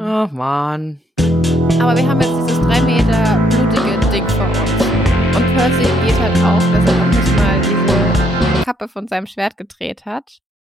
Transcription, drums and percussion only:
1.18 closed hi-hat
1.44 closed hi-hat
1.70 closed hi-hat
1.96 closed hi-hat
2.22 closed hi-hat
2.48 closed hi-hat
2.74 closed hi-hat
2.99 kick, closed hi-hat
3.12 closed hi-hat
3.25 closed hi-hat
3.51 closed hi-hat
3.76 snare, closed hi-hat
4.02 kick, closed hi-hat
4.29 closed hi-hat
4.54 closed hi-hat
4.66 closed hi-hat
4.79 snare, closed hi-hat
5.06 kick, closed hi-hat
5.33 closed hi-hat
5.58 closed hi-hat
5.84 snare, closed hi-hat
6.09 kick, closed hi-hat
6.35 closed hi-hat
6.60 closed hi-hat
6.86 snare, closed hi-hat
7.12 kick, closed hi-hat
7.26 closed hi-hat
7.38 kick, closed hi-hat
7.63 closed hi-hat
7.88 snare, closed hi-hat
8.15 kick, closed hi-hat
8.40 snare
8.54 snare

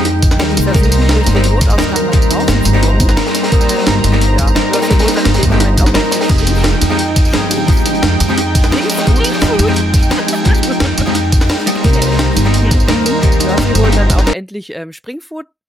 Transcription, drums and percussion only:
0.05 closed hi-hat
0.22 kick, closed hi-hat, tambourine
0.31 snare, tambourine
0.39 snare, closed hi-hat
0.49 closed hi-hat
0.57 closed hi-hat, tambourine
0.66 snare
0.74 kick, closed hi-hat
0.83 snare, tambourine
0.92 closed hi-hat, open hi-hat, tambourine
1.00 snare
1.09 snare, closed hi-hat
1.26 snare, closed hi-hat, tambourine
1.35 snare
1.44 closed hi-hat
1.61 kick, snare, closed hi-hat, tambourine
1.70 tambourine
1.78 snare, closed hi-hat
1.96 closed hi-hat, tambourine
2.13 kick, closed hi-hat
2.22 tambourine
2.31 closed hi-hat, tambourine
2.40 closed hi-hat
2.48 snare, closed hi-hat
2.65 closed hi-hat, tambourine
2.75 snare
2.83 closed hi-hat
3.00 kick, closed hi-hat, tambourine
3.09 snare, tambourine
3.17 snare, closed hi-hat
3.25 snare, closed hi-hat
3.35 snare, closed hi-hat, tambourine
3.43 snare, closed hi-hat
3.52 kick, closed hi-hat
3.61 snare, tambourine
3.68 closed hi-hat, open hi-hat, tambourine
3.78 snare
3.86 snare, closed hi-hat
4.04 snare, closed hi-hat, tambourine
4.12 snare
4.21 closed hi-hat
4.38 kick, closed hi-hat, tambourine
4.47 tambourine
4.55 snare, closed hi-hat
4.73 snare, closed hi-hat, tambourine
4.82 snare, closed hi-hat
4.90 kick, snare, closed hi-hat
4.99 snare, closed hi-hat, tambourine
5.08 snare, closed hi-hat, tambourine
5.16 snare, closed hi-hat
5.24 snare, closed hi-hat
5.34 snare, closed hi-hat, tambourine
5.43 kick, closed hi-hat, tambourine
5.52 snare
5.60 closed hi-hat
5.77 kick, closed hi-hat, tambourine
5.86 snare, tambourine
5.94 snare, closed hi-hat
6.04 closed hi-hat
6.11 snare, closed hi-hat, tambourine
6.21 snare, closed hi-hat
6.29 kick, closed hi-hat, crash
6.38 snare, tambourine
6.47 closed hi-hat, open hi-hat, ride bell, tambourine
6.56 snare
6.64 snare, closed hi-hat
6.81 snare, closed hi-hat, ride bell, tambourine
6.90 snare
6.99 closed hi-hat
7.16 kick, snare, closed hi-hat, ride bell, tambourine
7.25 tambourine
7.33 snare, closed hi-hat
7.51 closed hi-hat, ride bell, tambourine
7.68 kick, closed hi-hat
7.77 tambourine
7.86 closed hi-hat, ride bell, tambourine
7.95 closed hi-hat
8.03 snare, closed hi-hat
8.20 closed hi-hat, ride bell, tambourine
8.29 snare
8.38 closed hi-hat
8.55 kick, closed hi-hat, ride bell, tambourine
8.64 snare, tambourine
8.72 snare, closed hi-hat
8.80 snare, closed hi-hat
8.90 snare, closed hi-hat, ride bell, tambourine
8.98 snare, closed hi-hat
9.07 kick, closed hi-hat
9.16 snare, tambourine
9.24 closed hi-hat, open hi-hat, ride bell, tambourine
9.33 snare
9.41 snare, closed hi-hat
9.58 snare, closed hi-hat, ride bell, tambourine
9.68 snare
9.76 closed hi-hat
9.93 kick, snare, closed hi-hat, ride bell, tambourine
10.03 tambourine
10.11 snare, closed hi-hat
10.28 closed hi-hat, ride bell, tambourine
10.45 kick, closed hi-hat
10.54 tambourine
10.63 closed hi-hat, ride bell, tambourine
10.72 closed hi-hat
10.80 snare, closed hi-hat
10.98 closed hi-hat, ride bell, tambourine
11.07 snare
11.15 closed hi-hat
11.32 kick, closed hi-hat, ride bell, tambourine
11.41 snare, tambourine
11.49 snare, closed hi-hat
11.59 closed hi-hat
11.67 closed hi-hat, ride bell, tambourine
11.76 snare
11.84 kick, closed hi-hat
11.93 snare, tambourine
12.02 closed hi-hat, open hi-hat, ride bell, tambourine
12.11 snare
12.19 snare, closed hi-hat
12.36 snare, closed hi-hat, ride bell, tambourine
12.45 snare
12.54 closed hi-hat
12.71 kick, snare, closed hi-hat, ride bell, tambourine
12.80 tambourine
12.88 snare, closed hi-hat
13.06 closed hi-hat, ride bell, tambourine
13.23 kick, closed hi-hat
13.32 tambourine
13.40 closed hi-hat, ride bell, tambourine
13.49 closed hi-hat
13.57 snare, closed hi-hat
13.75 closed hi-hat, ride bell, tambourine
13.84 snare
13.92 closed hi-hat
14.10 kick, closed hi-hat, ride bell, tambourine
14.19 snare, tambourine
14.27 snare, closed hi-hat

